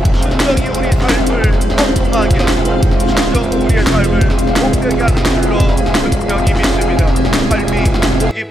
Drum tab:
HH |x-x-x-x-x-x-x-x-|x-x-x-x-x-x-x-x-|x-x-x-x-x-x-x-x-|x-x-x-x-x-x-x-x-|
SH |--x---xx-xx---x-|--x---xx-xx---x-|--x---xx-xx---x-|--x---xx-xx---x-|
SD |-o-oo------oo---|-o-oo------oo---|-o-oo------oo---|-o-oo------oo---|
BD |o-----o---o-----|o-----o---o-----|o-----o---o-----|o-----o---o-----|

HH |x-x-x-x-x-x-x-x-|x-x-x-x-x-x-x-x-|
SH |--x---xx-xx---x-|--x---xx-xx---x-|
SD |-o-oo------oo---|-o-oo------oo---|
BD |o-----o---o-----|o-----o---o-----|